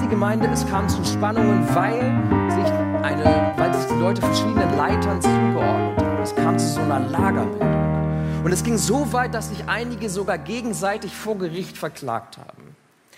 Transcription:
Already playing: A#3 A#4 G5
0.10 A#2
0.40 D#2 C4 G#4 G#5
0.73 F2
0.89 G2
1.05 G#2
1.37 A#2 D4 F4
1.68 C3
2.00 A#2
2.16 G#2
2.31 G2 G4 A#5
2.48 F4
2.64 D#4
2.79 D4
2.94 D#4
3.10 F4
3.25 G2 D#4 G5
3.58 C3 F4
3.74 G4
3.90 A#2 A#4
4.23 G#2 C4 D#4 C6
4.56 G2 F4
4.73 G4
4.89 F2 G#4
5.24 A#2 A#3 G4 G5
5.61 G#2 F4
5.78 G#4
5.97 G2 D#4 A#4
6.17 G#4
6.37 A#2 D4 G4 F5
6.76 G#2 F4
6.97 C4
7.18 G2 A#3 G4
7.39 G#3
7.61 D#2 D#3 G3 A#3 G4 D#5

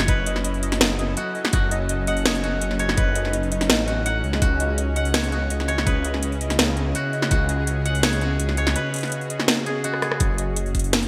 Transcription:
Already playing: F#1 F#3 C#4 E4 F#4 G#4 A4 C#5 D#5 F#5
0.08 B4, kick, closed hi-hat
0.26 closed hi-hat
0.36 snare
0.44 closed hi-hat
0.54 open hi-hat
0.63 closed hi-hat
0.72 snare, open hi-hat
0.80 F#1, snare, open hi-hat
0.99 closed hi-hat
1.17 F#4, closed hi-hat
1.35 open hi-hat
1.45 snare
1.53 F#1 F#4, kick, closed hi-hat
1.71 closed hi-hat
1.89 closed hi-hat
1.99 D#4
2.07 F#5, closed hi-hat
2.17 open hi-hat
2.25 C#5, snare, closed hi-hat
2.35 open hi-hat
2.43 F#4, closed hi-hat
2.61 F#1, closed hi-hat
2.71 snare
2.79 C#5, closed hi-hat
2.89 snare
2.97 B4, kick, closed hi-hat
3.15 closed hi-hat
3.25 snare
3.33 closed hi-hat
3.43 open hi-hat
3.52 closed hi-hat
3.61 snare, open hi-hat
3.70 A1, snare, open hi-hat
3.87 F#4, closed hi-hat
4.06 F#5, closed hi-hat
4.24 C#2, open hi-hat
4.33 snare
4.42 C#2 C#3 F#4, kick, closed hi-hat
4.60 closed hi-hat
4.78 closed hi-hat
4.96 F#5, closed hi-hat
5.05 open hi-hat
5.14 C#5, snare, closed hi-hat
5.24 E4, open hi-hat
5.32 F#4, closed hi-hat
5.46 C#2 G#4
5.50 closed hi-hat
5.60 snare
5.68 C#5, closed hi-hat
5.78 snare
5.86 B4, kick, closed hi-hat
6.05 closed hi-hat
6.14 snare
6.23 closed hi-hat
6.32 open hi-hat
6.41 closed hi-hat
6.50 snare, open hi-hat
6.59 C#2, snare, open hi-hat
6.77 closed hi-hat
6.95 F#4, closed hi-hat
7.13 open hi-hat
7.22 snare
7.31 C#2 F#4, kick, closed hi-hat
7.49 closed hi-hat
7.67 closed hi-hat
7.84 F#4 F#5, closed hi-hat
7.95 open hi-hat
8.03 C#5, snare, closed hi-hat
8.13 open hi-hat
8.21 F#4, closed hi-hat
8.39 C#2, closed hi-hat
8.49 snare
8.57 C#5, closed hi-hat
8.67 snare
8.76 B4, closed hi-hat
8.94 closed hi-hat
8.96 closed hi-hat
9.03 snare, closed hi-hat
9.05 closed hi-hat
9.08 closed hi-hat
9.10 closed hi-hat
9.12 closed hi-hat
9.21 open hi-hat
9.30 closed hi-hat
9.40 snare
9.48 snare, open hi-hat
9.66 G#4, closed hi-hat
9.84 F#4, closed hi-hat
9.94 cross-stick
10.02 G#4, cross-stick, open hi-hat
10.12 cross-stick
10.20 F#1 F#3, kick, closed hi-hat
10.25 C#4
10.38 closed hi-hat
10.47 A4
10.56 closed hi-hat
10.66 open hi-hat
10.75 kick, closed hi-hat
10.79 closed hi-hat
10.84 open hi-hat
10.93 snare, closed hi-hat
11.03 open hi-hat

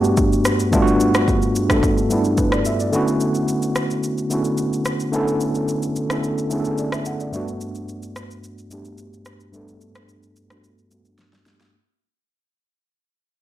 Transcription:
Already playing: G2 A3 B3 D4 F#4
0.00 G4
0.04 shaker
0.17 kick, shaker
0.33 shaker
0.45 cross-stick, shaker
0.60 shaker
0.72 G2 A3 B3 D4 F4, kick, shaker
0.82 F#4
0.87 shaker
1.00 shaker
1.14 cross-stick, shaker
1.28 kick, shaker
1.42 shaker
1.56 shaker
1.69 G2 A3 B3 D4 A4, kick, cross-stick, shaker
1.83 kick, shaker
1.98 shaker
2.09 G2 A3 B3 D4 E4, shaker
2.24 shaker
2.38 B4, kick, shaker
2.52 D5, cross-stick, shaker
2.65 E5, shaker
2.80 D5, shaker
2.92 D3 A3 B3 C#4 E4 F#4, shaker
3.08 shaker
3.21 shaker
3.35 shaker
3.48 shaker
3.62 shaker
3.76 cross-stick, shaker
3.90 shaker
4.03 shaker
4.18 shaker
4.30 D3 A3 B3 C#4 E4 F#4, shaker
4.44 shaker
4.58 shaker
4.73 shaker
4.85 cross-stick, shaker
5.00 shaker
5.12 D3 A3 B3 C#4 E4 A4, shaker
5.28 shaker
5.41 shaker
5.55 shaker
5.68 shaker
5.82 shaker
5.96 shaker
6.09 D3 A3 B3 C#4 E4 A4, cross-stick, shaker
6.24 shaker
6.38 shaker
6.50 D3 A3 B3 C#4 E4 G#4, shaker
6.60 A4
6.65 shaker
6.78 D5, shaker
6.92 E5, cross-stick, shaker
7.05 F#5, shaker
7.20 D5, shaker
7.32 G2 A3 B3 D4 F#4, shaker
7.48 shaker
7.61 shaker
7.75 shaker
7.89 shaker
8.03 shaker
8.16 cross-stick, shaker
8.31 shaker
8.44 shaker
8.58 shaker
8.70 G2 A3 B3 D4 G4, shaker
8.85 shaker
8.98 shaker
9.13 shaker
9.26 cross-stick, shaker
9.40 shaker
9.52 G2 A3 B3 D4 A4, shaker
9.68 shaker
9.81 shaker
9.95 cross-stick, shaker
10.09 shaker
10.23 shaker
10.36 shaker
10.49 G2 A3 B3 D4 F#4, cross-stick, shaker
10.64 shaker
10.78 shaker
10.90 G2 A3 B3 D4 F#4, shaker
11.05 shaker
11.18 snare, shaker
11.33 snare, shaker
11.45 G2 A3 B3 D4 G4, snare, shaker
11.60 snare, shaker

